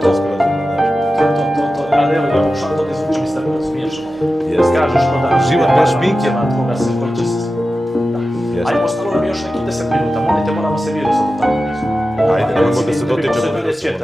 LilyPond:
<<
  \new Staff \with { instrumentName = "Upright piano" } { \time 6/8 \key g \phrygian \tempo 4. = 53 << { d''8 f''8 g''8 g''4 f''8 | ees''4 r2 | c''8 f''8 g''8 aes''4.~ | aes''2 r8 d''8 |
ees''4 g''8 bes''4 aes''8 | fis''4 fes''8 d''4 d''8 | } \\ { <g' bes'>4. <bes' d''>4. | <g' c''>4. r4. | <f' aes'>4. <c'' f''>4.~ | <c'' f''>2 r4 |
g'4. ees''4. | c''4. bes'4. | } >> }
  \new Staff \with { instrumentName = "Upright piano" } { \clef bass \time 6/8 \key g \phrygian g,8 d8 bes8 d8 d'8 d8 | g,8 ees8 ees'8 ees8 ees'8 ees8 | f,8 c8 f8 c8 aes8 c8 | bes,8 f8 bes8 bes,8 f8 d'8 |
ees,8 bes,8 ees8 aes,8 ees8 c'8 | d,8 a,8 d8 g,8 d8 bes8 | }
>>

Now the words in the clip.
to. skroz, ono, znaš. To je to, to, to, ja, da, evo, ja pokušavam to da izvučem iz tebe, razumiješ, ono, da kažeš ko da nas Život bez na šminke. procenat, koga se, ko će se... Da. Jeste. Ajmo, ostalo nam je još neki 10 minuta, molim te, moramo se virusa dotaknuti. Ovaj, Ajde, nemojmo da se dotičemo virusa,